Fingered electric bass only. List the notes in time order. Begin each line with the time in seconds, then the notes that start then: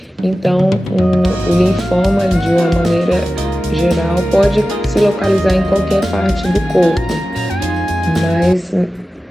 1.25 G#1
1.52 G#1
1.78 A#1
2.05 G#1
2.31 G#2
2.72 F#2
2.84 G#2
3.11 D#2
3.25 D2
3.38 C#2
3.64 C#2
3.91 D#2
4.17 C#2
4.43 C#3
4.84 C3
4.97 C#3
5.23 G#2
5.38 E2
5.50 D#2
5.77 D#2
6.03 F2
6.29 D#2
6.56 D#3
6.97 A#2
7.10 D#3
7.36 A#2
7.51 F#2
7.63 F2
7.89 F2
8.15 F#2
8.42 F2